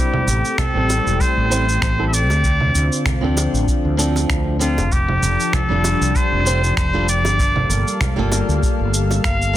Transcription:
Already playing: G3 A3 C4 E4 G4 C5
0.14 low conga
0.27 A1, shaker
0.45 shaker
0.58 A4, finger snap, kick, low conga, shaker
0.74 A1 G3 C4 E4 A4
0.90 high bongo, shaker
1.06 E1, shaker
1.20 C5, kick, shaker
1.37 A1
1.50 G3 C4 E4 C5, shaker
1.69 shaker
1.82 A1 C5, finger snap, kick, shaker
1.98 G3 C4 E4 A4
2.07 E5
2.14 D5, shaker
2.30 D2, high bongo, shaker
2.44 D3 F4, kick, shaker
2.61 low conga
2.75 D2, shaker
2.92 shaker
3.06 finger snap, kick, low conga, shaker
3.21 D2 F3 C4 D4 A4
3.37 high bongo, shaker
3.54 A1, shaker
3.68 kick, shaker
3.85 D2
3.97 F3 C4 D4 A4, shaker
4.16 high bongo, shaker
4.29 D2, finger snap, kick, shaker
4.59 F3 C4 D4 F4 A4, shaker
4.78 F1, high bongo, shaker
4.91 F3 D4 G4 A4, kick, shaker
5.09 low conga
5.22 F1, shaker
5.40 shaker
5.53 A4, finger snap, kick, low conga, shaker
5.69 F1 G3 D4 F4 A4
5.84 high bongo, shaker
6.01 C2, shaker
6.15 C5, kick, shaker
6.32 F1
6.45 G3 D4 F4 C5, shaker
6.64 shaker
6.77 C5, finger snap, kick, shaker
6.93 G3 D4 F4 A4
7.08 D5, shaker
7.25 G1, high bongo, shaker
7.38 G3 A#3 A4 F5, kick, shaker
7.56 low conga
7.69 G1, shaker
7.87 shaker
8.01 finger snap, kick, low conga, shaker
8.16 G1 G3 A#3 F4 A4
8.32 high bongo, shaker
8.49 D2, shaker
8.62 kick, shaker
8.79 G1
8.94 shaker
9.11 high bongo, shaker
9.24 G1 F5, finger snap, kick, shaker
9.42 shaker

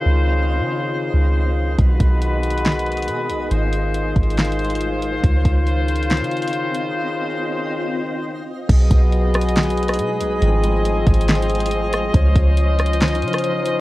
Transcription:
Already playing: C#3 D#3 C4 F4 C5 D#5
0.06 C#2
0.60 C#3
1.14 C#2
1.78 B1 D#3 G#3 B3 F#4 G#4 B4 D#5, kick, closed hi-hat
2.00 B1, kick, closed hi-hat
2.22 closed hi-hat
2.43 closed hi-hat
2.50 closed hi-hat
2.58 closed hi-hat
2.65 snare, closed hi-hat
2.72 closed hi-hat
2.79 closed hi-hat
2.86 closed hi-hat
2.92 closed hi-hat
2.97 closed hi-hat
3.02 closed hi-hat
3.08 B2, closed hi-hat
3.30 B1, closed hi-hat
3.51 G#1 G#3 F4 C5, closed hi-hat
3.73 closed hi-hat
3.94 closed hi-hat
4.16 G#1, kick, closed hi-hat
4.23 closed hi-hat
4.30 closed hi-hat
4.37 snare, closed hi-hat
4.45 closed hi-hat
4.52 closed hi-hat
4.59 closed hi-hat
4.64 closed hi-hat
4.70 closed hi-hat
4.75 closed hi-hat
4.81 closed hi-hat
5.02 closed hi-hat
5.24 C#2 C#3 C4 D#5, kick, closed hi-hat
5.45 C#2, kick, closed hi-hat
5.67 closed hi-hat
5.89 closed hi-hat
5.96 closed hi-hat
6.03 closed hi-hat
6.10 snare, closed hi-hat
6.17 C#3, closed hi-hat
6.25 closed hi-hat
6.32 closed hi-hat
6.37 closed hi-hat
6.42 closed hi-hat
6.48 closed hi-hat
6.53 closed hi-hat
6.75 closed hi-hat
8.69 B1 F#3 G#3 B3 D#4 G#4 B4 D#5, kick, closed hi-hat, crash
8.91 B1, kick, closed hi-hat
9.12 closed hi-hat
9.34 cross-stick, closed hi-hat
9.41 closed hi-hat
9.48 closed hi-hat
9.56 snare, closed hi-hat
9.63 closed hi-hat
9.70 closed hi-hat
9.77 closed hi-hat
9.82 closed hi-hat
9.88 cross-stick, closed hi-hat
9.93 closed hi-hat
9.99 B2, closed hi-hat
10.20 B1, closed hi-hat
10.42 G#1 F3 C4 F4 C5, closed hi-hat
10.63 closed hi-hat
10.85 closed hi-hat
11.06 G#1, kick, closed hi-hat
11.14 closed hi-hat
11.21 closed hi-hat
11.28 snare, closed hi-hat
11.35 closed hi-hat
11.42 closed hi-hat
11.50 closed hi-hat
11.55 closed hi-hat
11.60 closed hi-hat
11.66 closed hi-hat
11.71 closed hi-hat
11.93 cross-stick, closed hi-hat
12.14 C#2 F3 C#4 D#4 C5, kick, closed hi-hat
12.36 C#2, kick, closed hi-hat
12.57 closed hi-hat
12.79 cross-stick, closed hi-hat
12.86 closed hi-hat
12.94 closed hi-hat
13.01 snare, closed hi-hat
13.08 closed hi-hat
13.15 closed hi-hat
13.22 C#3, closed hi-hat
13.28 closed hi-hat
13.33 cross-stick, closed hi-hat
13.39 closed hi-hat
13.44 closed hi-hat
13.66 closed hi-hat

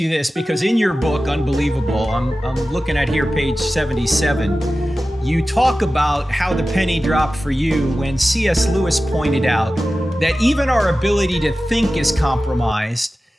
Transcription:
0.36 F#4
0.88 G4
1.01 C2 A#3 E4 A4, kick, ride
1.53 snare, hi-hat pedal, ride
1.58 A#4
1.88 A#3 E4 A4
2.04 G1, kick, ride
2.08 C5
2.31 A4
2.42 A#4
2.56 snare, hi-hat pedal, ride
2.72 A1
2.90 G1, kick, ride
3.07 F1 D#3 A3 D4, kick, ride
3.12 A4
3.59 snare, hi-hat pedal, ride
3.93 G4, ride
4.10 C2 D#3 A3 D4, kick, ride
4.37 E4
4.48 F4
4.61 snare, hi-hat pedal, ride
4.96 G4, snare, ride
5.12 C2
5.63 C#2, snare, hi-hat pedal, ride
5.99 ride
6.15 G1, kick, ride
6.51 A#3 E4 A4
6.67 snare, hi-hat pedal, ride
7.02 F3 A#3 D4, ride
7.19 G1, kick, ride
7.71 F3 A#3 D4, snare, hi-hat pedal, ride
8.05 ride
8.21 C2, kick, ride
8.57 A#3 E4 A4, kick, ride
8.62 G4
8.74 hi-hat pedal
9.09 A4, ride
9.24 F2 D#3 A3 D4, kick, ride
9.77 D#3 A3 D4 C5, snare, hi-hat pedal, ride
10.12 ride
10.28 C2 D#5, kick, ride
10.66 C5
10.80 snare, hi-hat pedal, ride
11.31 F#1 A#4, kick, ride
11.83 D#3 A3 C4, snare, hi-hat pedal, ride
12.17 F#1 A4, kick, ride
12.33 C2

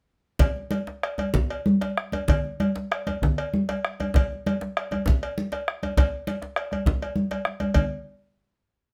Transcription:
0.39 bombo low, cowbell, djembe slap, low conga, djembe bass
0.56 high conga
0.71 cowbell, high conga
0.87 bombo rim, djembe slap
1.03 bombo rim, cowbell
1.18 bombo rim, cowbell, djembe slap, djembe tone, high conga
1.34 bombo low, djembe slap, high conga, low conga, djembe bass
1.50 cowbell
1.66 high conga
1.81 bombo rim, cowbell, djembe slap
1.97 bombo rim
2.12 cowbell, high conga, djembe tone
2.28 bombo low, cowbell, djembe slap, low conga, djembe bass
2.45 high conga
2.60 cowbell, high conga
2.76 bombo rim, djembe slap
2.92 bombo rim, cowbell
3.07 cowbell, djembe slap, high conga, djembe tone
3.22 bombo low, djembe slap, high conga, djembe bass, low conga
3.38 cowbell
3.54 high conga
3.69 bombo rim, cowbell, djembe slap
3.85 bombo rim
4.00 cowbell, djembe tone, high conga
4.14 bombo low, cowbell, djembe slap, djembe bass, low conga
4.32 high conga
4.46 cowbell, high conga
4.61 bombo rim, djembe slap
4.77 bombo rim, cowbell
4.91 bombo rim, cowbell, djembe slap, djembe tone, high conga
5.06 bombo low, djembe slap, high conga, djembe bass, low conga
5.23 cowbell
5.38 high conga
5.52 bombo rim, cowbell, djembe slap
5.68 bombo rim
5.83 cowbell, high conga, djembe tone
5.97 bombo low, cowbell, djembe slap, high conga, djembe bass, low conga
6.27 cowbell, high conga
6.42 bombo rim, djembe slap
6.56 bombo rim, cowbell
6.71 bombo rim, cowbell, djembe slap, high conga, djembe tone
6.86 bombo low, djembe slap, low conga, djembe bass
7.02 bombo rim, cowbell, high conga
7.16 high conga
7.31 cowbell, djembe slap
7.45 bombo rim, high conga
7.60 cowbell, high conga, djembe tone
7.74 bombo low, cowbell, low conga, djembe bass

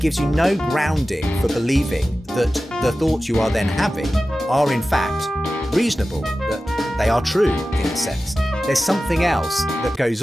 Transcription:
Already playing: A#1
0.17 G#3 C4 D4 F4 G4, closed hi-hat
0.33 C2 D4 G4, kick, snare
0.43 D4 G4, muted fingered electric bass stroke, snare, closed hi-hat
0.59 D2 A#2 F3 F4
0.69 G#3 C4 D4 G4, closed hi-hat
0.86 F2
0.96 A#2 F3, kick, closed hi-hat
1.12 muted fingered electric bass stroke
1.22 F2 G#3 C4 D4 G4, kick, snare, closed hi-hat
1.38 D4 G4, kick, snare
1.49 snare, closed hi-hat
1.75 D2 G#3 C4 D4 G4, kick, open hi-hat
1.92 B1
2.02 A#1 A#2 F3, kick, closed hi-hat
2.28 G#3 C4 D4 F4 G4, closed hi-hat
2.44 C2 D4 G4, kick, snare
2.55 snare, closed hi-hat
2.71 A#2 F3 F4
2.81 D2 G#3 C4 D4 G4, open hi-hat
3.07 A#2 F3, kick, closed hi-hat
3.34 A#2 G#3 C4 D4 G4, kick, snare, closed hi-hat
3.50 G#2 D4 G4, kick, snare
3.61 F2 G#3 D4 G4
3.77 D2, snare
3.87 G#3 C4 D4 G4
4.03 A#1, snare
4.13 C2 C3 G3 D#5, kick, closed hi-hat
4.29 D#4 C5
4.40 A#3 C4 D#4, closed hi-hat
4.55 C4 D#4 A#4, muted fingered electric bass stroke, snare
4.66 C3 G3 D#4 A#4, snare, closed hi-hat
4.83 C2
4.92 A#3 C4 D#4 G4, kick, open hi-hat
5.08 D#2 C4 D#4
5.19 closed hi-hat
5.35 D#2
5.45 A#3 C4 D#4 G4, snare, closed hi-hat
5.62 C2, snare
5.72 snare, closed hi-hat
5.87 C3 A#3 C4 D#4
5.98 C3 G3, kick, open hi-hat
6.14 C#2 A#3 C4 D#4, closed hi-hat
6.23 C2 C3 G3 D#5, closed hi-hat
6.39 C5
6.50 A#3 C4 D#4, closed hi-hat
6.66 C4 D#4 A#4, muted fingered electric bass stroke, kick, snare, closed hi-hat
6.77 C3 G3, snare, closed hi-hat
6.94 C2
7.03 A#3 C4 D#4 G4, kick, closed hi-hat
7.20 D#2 C4 D#4 G4
7.31 closed hi-hat
7.47 D#2 A#3 D#4 G4, kick
7.56 A#3 C4 D#4, snare, closed hi-hat
7.73 C2 A#3 D#4 G4, kick, snare
7.84 A#3 D#4 G4, snare, closed hi-hat
7.99 A#3 C4 D#4
8.10 A#1, open hi-hat
8.25 C#2 C3 G3, closed hi-hat
8.36 C2 C3 G3 D#5, kick, closed hi-hat
8.53 D#4 C5
8.63 A#3 C4 D#4, closed hi-hat
8.79 C4 D#4 A#4, muted fingered electric bass stroke, snare
8.89 C3 G3 D#4 A#4, snare, closed hi-hat
9.05 C2
9.15 A#3 C4 D#4 G4, kick, closed hi-hat
9.32 D#2 C4 D#4
9.43 closed hi-hat
9.58 D#2
9.68 A#3 C4 D#4 G4, snare, closed hi-hat
9.85 C2, snare

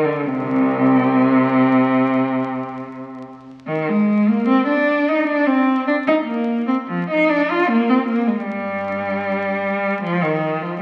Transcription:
0.05 D3
0.26 C2 C3
3.67 D#3
3.89 G#3
4.29 A#3
4.48 C4
4.68 D4
5.09 D#4
5.28 D4
5.47 C4
5.87 D4
6.07 D#4
6.26 A#3
6.67 C4
6.87 F3
7.10 D#4
7.29 D4
7.50 F4
7.69 A#3
7.89 C4
8.07 A#3
8.27 G#3
8.45 G2 G3
10.03 F3
10.23 D#3
10.62 F3

